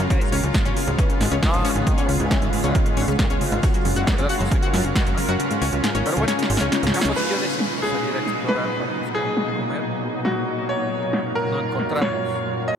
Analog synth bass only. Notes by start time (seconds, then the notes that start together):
0.32 C#2
0.43 C#2
0.65 G#1
0.87 C#2
1.21 G#1
1.32 C#2
1.54 C#2
1.76 G#1
2.09 C#2
2.20 C#2
2.42 G#1
2.64 C#2
2.97 G#1
3.08 C#2
3.30 C#2
3.52 G#1
3.85 F#1
3.96 F#1
4.18 F#2
4.40 F#1
4.73 F#2
4.85 F#1
5.07 F#1
5.29 F#2
5.62 C#2
5.73 C#2
5.95 G#1
6.17 C#2
6.50 G#1
6.61 C#2
6.83 C#2
7.05 C#2